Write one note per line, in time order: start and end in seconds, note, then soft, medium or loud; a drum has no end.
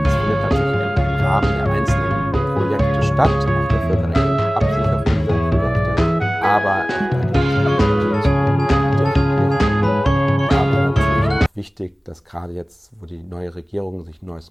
0.00 0.54 C#5 medium
0.05 0.15 C#2 medium
0.05 0.74 C#3 medium
0.05 1.18 C#3 medium
0.05 0.97 G#3 medium
0.05 0.77 C#4 medium
0.05 0.50 F4 medium
0.05 0.75 F4 medium
0.05 0.74 G#4 medium
0.05 kick medium
0.05 floor tom medium
0.05 crash medium
0.17 0.46 G#1 medium
0.28 0.97 F4 soft
0.28 floor tom medium
0.51 0.71 C#3 medium
0.51 0.96 G#4 medium
0.51 4.01 C#5 medium
0.51 0.96 F5 medium
0.51 kick loud
0.51 snare loud
0.51 floor tom medium
0.73 2.56 G#3 medium
0.73 0.97 F4 soft
0.73 0.97 G#4 soft
0.73 floor tom medium
0.77 0.96 C#4 soft
0.96 1.36 C#2 medium
0.96 1.19 C#3 medium
0.96 1.20 G#3 medium
0.96 1.20 C#4 medium
0.96 1.64 F4 medium
0.96 1.20 F4 medium
0.96 1.18 G#4 medium
0.96 1.41 C#5 medium
0.96 1.67 F5 medium
0.96 kick loud
0.96 floor tom medium
1.19 1.86 C#3 medium
1.19 1.41 C#4 soft
1.19 1.42 F4 soft
1.19 1.42 G#4 soft
1.19 floor tom medium
1.42 1.81 C#2 medium
1.42 1.88 G#3 medium
1.42 3.25 C#4 medium
1.42 1.89 C#4 medium
1.42 1.88 F4 medium
1.42 1.87 G#4 medium
1.42 1.90 G#4 medium
1.42 kick medium
1.42 snare medium
1.42 floor tom medium
1.65 1.85 F4 medium
1.65 1.88 C#5 medium
1.65 floor tom medium
1.87 1.98 C#2 medium
1.87 3.01 C#3 medium
1.87 2.56 C#3 medium
1.87 2.79 G#3 medium
1.87 2.58 C#4 medium
1.87 2.33 F4 medium
1.87 2.09 F4 medium
1.87 2.56 F4 medium
1.87 2.55 G#4 medium
1.87 2.34 C#5 medium
1.87 kick medium
1.87 floor tom medium
1.99 2.28 G#1 medium
2.10 2.33 F4 soft
2.10 floor tom medium
2.32 2.53 C#3 medium
2.32 2.78 F4 medium
2.32 2.78 G#4 medium
2.32 2.81 B4 medium
2.32 kick loud
2.32 snare loud
2.32 floor tom medium
2.55 3.68 G#3 soft
2.55 2.79 C#4 soft
2.55 2.79 F4 soft
2.55 2.79 G#4 soft
2.55 floor tom medium
2.79 3.18 C#2 medium
2.79 3.02 C#3 medium
2.79 3.02 G#3 medium
2.79 3.03 C#4 medium
2.79 3.47 F4 medium
2.79 3.02 F4 medium
2.79 3.00 G#4 medium
2.79 3.46 C#5 medium
2.79 3.24 C#5 medium
2.79 kick medium
2.79 floor tom medium
3.01 3.68 C#3 medium
3.01 3.23 C#4 soft
3.01 3.24 F4 soft
3.01 3.25 G#4 soft
3.01 floor tom medium
3.23 3.64 C#2 medium
3.23 3.69 G#3 medium
3.23 3.69 C#4 medium
3.23 3.68 C#4 medium
3.23 3.70 F4 medium
3.23 3.69 G#4 medium
3.23 3.71 G#4 medium
3.23 kick loud
3.23 snare loud
3.23 floor tom medium
3.47 3.68 F4 medium
3.47 3.90 C#5 medium
3.47 floor tom medium
3.69 3.80 C#2 medium
3.69 4.38 C#3 medium
3.69 4.38 A3 medium
3.69 4.39 C#4 medium
3.69 4.15 E4 medium
3.69 4.40 E4 medium
3.69 4.37 G#4 medium
3.69 kick medium
3.69 floor tom medium
3.83 4.11 E2 medium
3.93 floor tom medium
4.14 4.35 C#3 medium
4.14 4.60 G#4 medium
4.14 4.58 E5 loud
4.14 kick medium
4.14 snare medium
4.14 clap medium
4.14 floor tom medium
4.38 4.62 C#4 soft
4.38 4.62 E4 soft
4.38 4.61 G#4 medium
4.38 clap medium
4.38 floor tom medium
4.60 5.00 C#2 medium
4.60 4.84 C#3 medium
4.60 4.85 A3 medium
4.60 4.84 C#4 medium
4.60 4.83 E4 medium
4.60 4.81 G#4 medium
4.60 5.06 C#5 medium
4.60 5.04 E5 medium
4.60 kick loud
4.60 floor tom medium
4.82 5.06 C#4 soft
4.82 5.07 E4 soft
4.82 5.06 G#4 soft
4.82 floor tom medium
5.06 5.26 D#2 medium
5.06 5.29 A3 medium
5.06 5.30 C#4 medium
5.06 5.29 E4 medium
5.06 5.28 G#4 medium
5.06 kick medium
5.06 snare medium
5.06 clap medium
5.06 floor tom medium
5.29 5.59 E2 medium
5.29 6.22 F#3 medium
5.29 6.22 B3 medium
5.29 6.20 E4 medium
5.29 6.19 G#4 medium
5.29 5.51 C#5 medium
5.29 floor tom medium
5.34 6.23 E3 medium
5.52 5.97 E4 medium
5.52 5.99 D5 medium
5.52 kick medium
5.52 floor tom medium
5.63 5.93 B1 medium
5.75 floor tom medium
5.97 6.17 E3 medium
5.97 6.43 G#4 medium
5.97 6.19 E5 medium
5.97 kick loud
5.97 snare loud
5.97 clap medium
5.97 floor tom medium
6.20 6.44 B3 soft
6.20 6.44 E4 soft
6.20 6.43 G#4 medium
6.20 6.44 F#5 medium
6.20 floor tom medium
6.43 6.66 E3 medium
6.43 6.66 F#3 medium
6.43 6.67 B3 medium
6.43 6.66 E4 medium
6.43 6.64 G#4 medium
6.43 6.88 B4 medium
6.43 7.11 G#5 medium
6.65 6.89 E4 soft
6.65 6.88 G#4 soft
6.69 6.88 B3 soft
6.88 7.33 F#3 medium
6.88 7.34 B3 medium
6.88 7.35 E4 medium
6.88 7.34 F#4 medium
6.88 7.34 G#4 medium
6.88 snare medium
7.00 high tom medium
7.12 mid tom medium
7.23 floor tom medium
7.33 7.77 C#3 medium
7.33 7.73 C#3 loud
7.33 7.79 G#3 medium
7.33 7.79 C#4 medium
7.33 7.79 F4 medium
7.33 7.81 G#4 medium
7.33 7.69 F5 medium
7.33 7.66 F6 medium
7.33 kick medium
7.33 floor tom medium
7.33 crash medium
7.56 floor tom medium
7.67 7.80 C#5 medium
7.67 7.80 C#6 medium
7.79 8.18 G#2 loud
7.79 8.02 C#3 medium
7.79 8.02 G#3 medium
7.79 8.02 C#4 medium
7.79 8.01 F4 medium
7.79 8.24 G#4 medium
7.79 7.99 G#4 medium
7.79 8.15 B4 medium
7.79 8.14 B5 medium
7.79 kick loud
7.79 snare loud
7.79 clap medium
7.79 floor tom medium
8.01 8.23 C#4 soft
8.01 8.24 F4 soft
8.01 8.24 G#4 soft
8.01 floor tom medium
8.14 8.25 A4 medium
8.14 8.25 A5 medium
8.23 8.64 C#3 medium
8.23 8.69 G#3 medium
8.23 8.70 C#4 medium
8.23 8.69 F4 medium
8.23 8.57 G#4 medium
8.23 8.70 G#4 medium
8.23 8.70 C#5 medium
8.23 8.59 G#5 medium
8.23 kick loud
8.23 floor tom medium
8.47 floor tom medium
8.57 9.06 G#4 medium
8.57 9.02 G#5 medium
8.69 8.92 C#3 medium
8.69 9.09 C#3 medium
8.69 8.93 G#3 medium
8.69 8.93 C#4 medium
8.69 8.92 F4 medium
8.69 9.15 G#4 medium
8.69 8.90 G#4 medium
8.69 kick loud
8.69 snare loud
8.69 clap medium
8.69 floor tom medium
8.92 9.14 C#4 soft
8.92 9.15 F4 soft
8.92 9.15 G#4 medium
8.92 floor tom medium
9.05 9.16 A4 medium
9.05 9.17 A5 medium
9.14 9.59 C#3 medium
9.14 9.54 C#3 loud
9.14 9.60 G#3 medium
9.14 9.61 C#4 medium
9.14 9.60 F4 medium
9.14 9.61 F4 medium
9.14 9.49 G#4 medium
9.14 9.62 G#4 medium
9.14 9.50 G#5 medium
9.14 kick loud
9.14 floor tom medium
9.38 floor tom medium
9.50 9.81 G#4 medium
9.50 9.82 G#5 medium
9.60 9.99 G#2 medium
9.60 9.83 C#3 medium
9.60 9.83 G#3 medium
9.60 9.84 C#4 medium
9.60 9.84 F4 medium
9.60 10.05 G#4 medium
9.60 9.82 G#4 medium
9.60 kick loud
9.60 snare loud
9.60 clap medium
9.60 floor tom medium
9.82 10.06 F4 soft
9.82 10.06 G#4 medium
9.82 10.07 B4 medium
9.82 10.05 B5 medium
9.82 floor tom medium
9.87 10.05 C#4 soft
10.05 10.45 C#3 medium
10.05 10.51 G#3 medium
10.05 10.50 C#4 medium
10.05 10.51 F4 medium
10.05 10.53 G#4 medium
10.05 10.38 C#5 medium
10.05 10.51 C#5 medium
10.05 10.38 C#6 medium
10.05 kick loud
10.05 floor tom medium
10.28 floor tom medium
10.39 10.51 C#5 medium
10.39 10.50 C#6 medium
10.50 10.74 C#3 medium
10.50 10.90 C#3 medium
10.50 10.74 G#3 medium
10.50 10.74 C#4 medium
10.50 10.72 F4 medium
10.50 10.96 G#4 medium
10.50 10.71 G#4 medium
10.50 10.85 F5 loud
10.50 10.85 F6 medium
10.50 kick loud
10.50 snare loud
10.50 clap medium
10.50 floor tom medium
10.72 10.96 C#4 medium
10.72 10.97 F4 medium
10.72 10.96 G#4 medium
10.72 floor tom medium
10.96 11.35 C#2 loud
10.96 11.39 C#3 medium
10.96 11.40 A3 medium
10.96 11.40 C#4 medium
10.96 11.41 E4 medium
10.96 11.42 E4 medium
10.96 11.42 G#4 medium
10.96 11.31 C#5 loud
10.96 11.28 C#6 medium
10.96 kick loud
10.96 floor tom medium
11.18 floor tom medium
11.30 11.46 F#5 loud
11.30 11.46 F#6 medium
11.40 11.46 E2 medium
11.40 11.46 C#3 medium
11.40 11.46 A3 medium
11.40 11.46 C#4 medium
11.40 11.46 E4 medium
11.40 11.46 G#4 medium
11.40 kick loud
11.40 snare loud
11.40 clap medium
11.40 floor tom medium